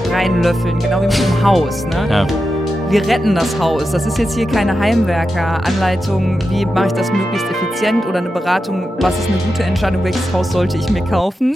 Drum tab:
CC |------|------|------|------|
HH |xxxxxx|xxxxxx|xxxxxx|------|
SD |---o--|---o--|---o--|------|
BD |o----o|o----o|o----o|------|

CC |x-----|
HH |-xxxxx|
SD |---o--|
BD |o-o--o|